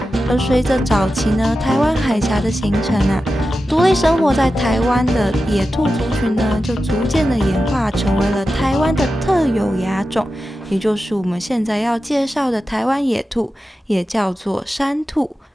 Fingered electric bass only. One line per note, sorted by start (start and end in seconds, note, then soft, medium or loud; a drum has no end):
0.13 0.49 C2 medium
0.51 0.63 G1 medium
0.77 0.89 G1 medium
0.91 1.15 C2 medium
1.18 1.65 C2 medium
1.68 1.92 A#2 medium
1.95 2.07 G#1 medium
2.21 2.57 C2 medium
2.62 2.73 G1 medium
2.89 2.99 G2 medium
3.00 3.23 C2 medium
3.27 3.74 C2 medium
3.78 4.02 A#2 medium
4.04 4.16 G#1 medium
4.30 4.66 C2 medium
4.69 4.81 G1 medium
4.95 5.07 A#1 medium
5.08 5.32 C2 medium
5.34 5.82 C2 medium
5.85 6.09 A#2 medium
6.12 6.24 G#1 medium
6.25 muted fingered electric bass stroke soft
6.38 6.74 C2 medium
6.78 6.89 G1 medium
7.04 7.15 G1 medium
7.15 7.39 C2 medium
7.41 7.90 C2 medium
7.94 8.18 A#1 medium
8.19 8.32 G#1 medium
8.47 8.83 C2 medium
8.86 8.98 G1 medium
8.98 13.00 C2 medium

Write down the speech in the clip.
而随着早期呢，台湾海峡的形成啊。独立生活在台湾的野兔族群呢，就逐渐的演化成为了台湾的特有亚种，也就是我们现在要介绍的台湾野兔，也叫做山兔。